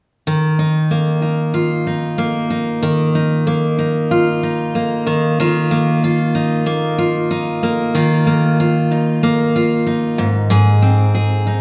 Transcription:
0.27 2.82 D#3 medium
0.59 1.22 D#4 soft
0.91 2.18 A#3 medium
1.22 1.86 D#4 soft
1.54 4.11 F4 medium
1.87 2.50 D#4 soft
2.18 3.46 A#3 medium
2.50 3.15 D#4 soft
2.83 5.06 D#3 medium
3.15 3.78 D#4 soft
3.47 4.75 A#3 medium
3.79 4.43 D#4 soft
4.11 5.40 F4 medium
4.43 5.43 D#4 medium
4.75 5.71 A#3 soft
5.07 5.39 D#3 medium
5.40 7.94 D#3 medium
5.40 6.03 F4 medium
5.71 6.65 A#3 soft
6.04 6.97 F4 medium
6.35 7.30 D#4 soft
6.66 7.62 A#3 medium
6.98 7.94 F4 medium
7.31 8.91 D#4 soft
7.63 8.25 A#3 soft
7.95 11.45 D#3 medium
7.95 8.59 F4 medium
8.27 9.22 A#3 soft
8.60 9.54 F4 medium
8.91 9.86 D#4 soft
9.23 10.25 A#3 medium
9.56 10.26 F4 medium
9.87 11.46 D#4 medium
10.18 10.49 G#2 medium
10.50 11.61 G#2 medium
10.50 11.14 G#4 medium
10.82 11.61 C4 medium
11.14 11.61 G#4 medium
11.47 11.61 D#4 soft

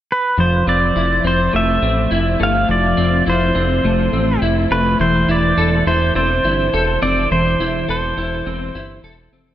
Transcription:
0.12 0.40 B4 medium
0.38 0.63 F1 loud
0.38 2.67 F3 medium
0.38 0.69 C5 medium
0.67 0.92 F1 loud
0.67 1.24 C4 medium
0.67 1.27 D5 medium
0.96 1.21 F1 loud
0.96 2.11 E4 medium
1.24 1.50 F1 loud
1.24 1.82 C4 medium
1.24 1.56 C5 medium
1.53 1.79 F1 loud
1.53 2.39 A3 medium
1.53 2.43 E5 loud
1.82 2.08 A1 medium
1.82 2.97 C4 medium
2.11 2.37 F1 loud
2.11 3.26 E4 medium
2.40 2.65 G1 medium
2.40 3.84 A3 medium
2.40 2.71 F5 loud
2.68 2.94 F1 loud
2.68 4.99 F3 medium
2.68 3.24 D5 loud
2.97 3.23 F1 medium
2.97 3.55 C4 medium
3.26 3.52 F1 loud
3.26 4.42 E4 medium
3.26 4.39 C5 medium
3.55 3.81 F1 loud
3.55 4.13 C4 medium
3.84 4.09 F1 loud
3.84 4.70 A3 medium
4.12 4.38 A1 medium
4.12 6.15 C4 medium
4.42 4.67 F1 loud
4.42 5.28 E4 medium
4.71 4.96 F1 medium
4.71 8.21 A3 medium
4.71 4.98 B4 medium
5.00 5.25 E1 loud
5.00 7.31 E3 medium
5.00 5.30 C5 loud
5.28 5.54 E1 medium
5.28 5.87 E4 medium
5.28 5.87 D5 loud
5.58 5.83 E1 loud
5.58 6.73 A4 medium
5.86 6.12 E1 loud
5.86 6.44 E4 medium
5.86 6.15 C5 medium
6.15 6.40 E1 loud
6.15 7.01 C4 medium
6.15 7.02 C5 medium
6.44 6.69 G1 medium
6.44 7.60 E4 medium
6.73 6.98 E1 loud
6.73 7.88 A4 medium
7.02 7.27 F1 medium
7.02 8.46 C4 medium
7.02 7.32 D5 medium
7.31 7.56 E1 loud
7.31 9.55 E3 medium
7.31 7.89 C5 loud
7.59 7.85 E1 medium
7.59 8.17 E4 medium
7.88 8.14 E1 loud
7.88 9.04 A4 medium
7.88 9.01 C5 medium
8.17 8.42 E1 loud
8.17 8.75 E4 medium
8.46 8.71 E1 loud
8.46 9.32 C4 medium
8.75 9.00 G1 medium
8.75 9.55 E4 medium
9.03 9.29 E1 loud
9.03 9.55 A4 medium
9.32 9.55 F1 medium
9.32 9.55 C4 medium

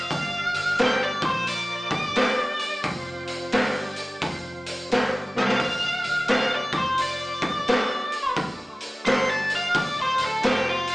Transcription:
0.00 0.10 F3 medium
0.00 0.10 C4 medium
0.00 0.78 F5 loud
0.11 0.52 G1 medium
0.11 1.22 G3 medium
0.11 1.22 D4 medium
0.11 1.22 G4 medium
0.11 1.22 D5 medium
0.11 kick loud
0.11 open hi-hat medium
0.54 0.78 G1 medium
0.54 open hi-hat medium
0.79 1.20 G1 medium
0.79 1.03 G5 medium
0.79 snare loud
0.79 open hi-hat medium
1.03 1.24 D5 loud
1.20 1.88 A#1 medium
1.20 1.89 F3 medium
1.20 1.90 A#3 medium
1.20 1.90 F4 medium
1.20 1.90 A#4 medium
1.20 kick loud
1.20 open hi-hat soft
1.25 1.47 C5 medium
1.47 2.82 D5 loud
1.47 open hi-hat medium
1.89 2.15 G1 medium
1.89 2.83 G3 medium
1.89 2.84 D4 medium
1.89 2.84 G4 medium
1.89 2.83 D5 medium
1.89 kick loud
1.89 open hi-hat medium
2.16 snare medium
2.16 open hi-hat medium
2.59 open hi-hat soft
2.83 3.50 F1 medium
2.83 3.53 F3 medium
2.83 3.52 C4 medium
2.83 3.52 F4 medium
2.83 3.52 C5 medium
2.83 kick medium
2.83 open hi-hat medium
3.27 open hi-hat medium
3.52 4.19 G1 medium
3.52 4.22 G3 medium
3.52 4.22 D4 medium
3.52 4.22 G4 medium
3.52 4.22 D5 medium
3.52 snare loud
3.52 open hi-hat medium
3.96 open hi-hat medium
4.21 4.88 F1 medium
4.21 4.90 F3 medium
4.21 4.91 C4 medium
4.21 4.91 F4 medium
4.21 4.90 C5 medium
4.21 kick loud
4.21 open hi-hat medium
4.66 open hi-hat medium
4.89 5.32 G1 medium
4.89 5.59 G3 medium
4.89 5.57 D4 medium
4.89 5.59 G4 medium
4.89 5.59 D5 medium
4.89 snare loud
4.89 open hi-hat medium
5.35 5.59 C2 medium
5.35 6.27 F5 loud
5.35 snare medium
5.49 snare medium
5.59 6.01 D1 medium
5.59 6.72 A3 medium
5.59 6.71 D4 medium
5.59 6.72 F#4 medium
5.59 6.72 A4 medium
5.59 kick medium
5.59 open hi-hat medium
6.04 6.28 D1 medium
6.04 open hi-hat soft
6.28 6.71 D1 medium
6.28 6.53 F5 medium
6.28 snare loud
6.28 open hi-hat medium
6.55 6.77 D5 medium
6.72 7.38 F1 medium
6.72 7.42 F3 medium
6.72 7.42 C4 medium
6.72 7.42 F4 medium
6.72 7.42 C5 medium
6.72 kick loud
6.72 open hi-hat medium
6.78 6.99 C5 medium
6.98 8.34 D5 loud
6.98 open hi-hat medium
7.42 7.66 D1 medium
7.42 9.04 A3 medium
7.42 9.05 D4 medium
7.42 9.05 F#4 medium
7.42 9.05 A4 medium
7.42 kick loud
7.42 open hi-hat medium
7.68 snare loud
7.68 open hi-hat medium
8.12 open hi-hat soft
8.36 kick loud
8.36 open hi-hat medium
8.80 open hi-hat medium
9.05 9.71 G1 medium
9.05 9.74 G3 medium
9.05 9.74 D4 medium
9.05 9.75 G4 medium
9.05 9.75 D5 medium
9.05 9.28 C6 loud
9.05 snare loud
9.05 open hi-hat medium
9.29 9.51 A5 medium
9.50 open hi-hat medium
9.55 9.76 F5 medium
9.75 10.15 D1 medium
9.75 10.43 A3 medium
9.75 10.43 D4 medium
9.75 10.43 F#4 medium
9.75 10.44 A4 medium
9.75 9.98 D5 loud
9.75 kick loud
9.75 open hi-hat medium
10.01 10.22 C5 medium
10.18 10.42 D1 medium
10.18 open hi-hat medium
10.25 10.45 A4 medium
10.43 10.95 F1 medium
10.43 10.95 F3 medium
10.43 10.95 C4 medium
10.43 10.95 F4 medium
10.43 10.95 C5 medium
10.43 snare loud
10.43 open hi-hat medium
10.47 10.68 G4 loud
10.69 10.95 F4 loud
10.87 open hi-hat medium

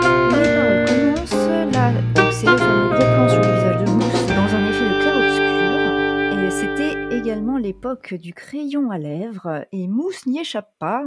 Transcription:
0.00 0.41 A#1 medium
0.00 0.33 C3 medium
0.00 hi-hat pedal medium
0.00 ride medium
0.05 0.35 F4 medium
0.30 1.16 A#2 medium
0.30 1.17 D4 medium
0.30 snare soft
0.30 ride soft
0.44 1.69 F1 medium
0.44 ride medium
0.87 snare soft
0.87 hi-hat pedal medium
0.87 ride medium
1.16 kick soft
1.16 ride soft
1.31 1.96 G#3 medium
1.31 1.96 D4 medium
1.31 1.96 G4 medium
1.31 1.97 C5 medium
1.31 ride medium
1.71 2.96 A#1 medium
1.71 ride medium
2.15 2.28 D#3 medium
2.15 2.30 G4 medium
2.15 hi-hat pedal soft
2.15 ride medium
2.44 2.51 D3 medium
2.44 2.52 F4 medium
2.44 snare soft
2.57 2.87 C3 medium
2.57 3.23 F3 medium
2.57 3.24 A#3 medium
2.57 3.24 D#4 medium
2.57 2.93 F4 medium
2.57 3.24 G#4 medium
2.57 hi-hat pedal soft
2.57 ride medium
2.87 3.86 C3 medium
2.91 3.88 D#4 medium
2.99 4.24 A#1 medium
2.99 ride medium
3.29 3.83 F3 medium
3.29 3.83 A#3 medium
3.29 3.83 D#4 medium
3.29 3.84 G#4 medium
3.43 ride soft
3.86 4.28 F3 medium
3.86 4.28 A#3 medium
3.86 4.29 D#4 medium
3.86 4.29 F4 medium
3.86 hi-hat pedal soft
3.86 high tom soft
3.99 snare soft
4.14 snare medium
4.28 7.84 G1 medium
4.28 7.88 G2 medium
4.28 7.60 D3 medium
4.28 7.89 G3 medium
4.28 7.90 D4 medium
4.28 7.61 G4 medium
4.28 7.90 A#4 soft
4.28 7.91 D5 medium
4.28 kick soft
4.28 crash medium

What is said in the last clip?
Les paroles commencent. Là, donc c'est le fameux gros plan sur le visage de Mousse dans un effet de clair-obscur. Et c'était également l'époque du crayon à lèvres. Et Mousse n'y échappe pas.